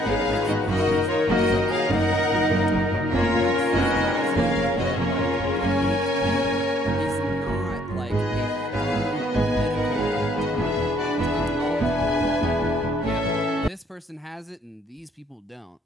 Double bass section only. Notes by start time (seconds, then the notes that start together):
0.07 G#1
0.28 G#1
0.48 G#1
0.68 F#1
0.89 F#1
1.29 F#1
1.50 F#1
1.92 F#1
2.12 F#1
2.33 F#1
2.53 F#1
2.73 F#1
2.95 F#1
3.15 F1
3.35 F1
3.75 F1
3.96 F1
4.36 F1
4.57 F1
4.78 F1
4.98 F1
5.19 F1
5.40 F1
5.61 F#1
5.82 F#1
6.23 F#1
6.44 F#1
6.86 F#1
7.07 F#1
7.27 F#1
7.48 F#1
7.69 F#1
7.90 F#1
8.11 G#1
8.31 G#1
8.74 G#1
8.94 G#1
9.36 G#1
9.56 G#1
9.77 G#1
9.98 G#1
10.18 G#1
10.38 G#1
10.58 E1
10.79 E1
11.19 E1
11.40 E1
11.80 E1
12.01 E1
12.22 E1
12.42 E1
12.64 E1
12.83 E1
13.04 A1
13.24 A1
13.64 A1